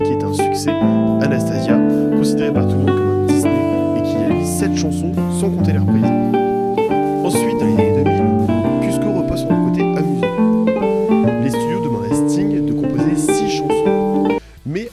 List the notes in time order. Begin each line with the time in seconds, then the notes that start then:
Already playing: G2 D3 B3 D4 A4
0.39 G4
0.68 E4
0.81 A2 E3 G3 C4
1.25 E3
1.55 C4
1.68 D3 A3 B3
2.12 A3
2.42 E4
2.55 G2 B3 F#4
2.88 F#4
3.29 D4
3.43 D3 E4
3.72 B3
4.15 B3
4.27 F2 D#4
4.31 F4
4.60 D4
5.17 F3
5.60 G2
5.88 A2
6.02 A#2 G3 D4 G4
6.34 G4
6.78 A4
6.89 D3 G4
7.33 A#2 A#4
7.61 A2
7.76 G2 A4
8.06 G4
8.19 A2
8.48 A#2 E4
8.64 C3 A#3 D4
8.93 D4
9.50 F3 D4 E4
9.80 G4
10.23 B4
10.38 A3
10.67 C5
10.76 G#4
10.81 G3 A4
11.09 A3 G4
11.23 A#2
11.27 G#4
11.54 A#4
12.11 D3
12.84 C4
12.98 D#3 D4 F4
13.29 G4
13.70 A4
13.85 G3 G4
14.14 D4
14.25 A4
14.30 A#4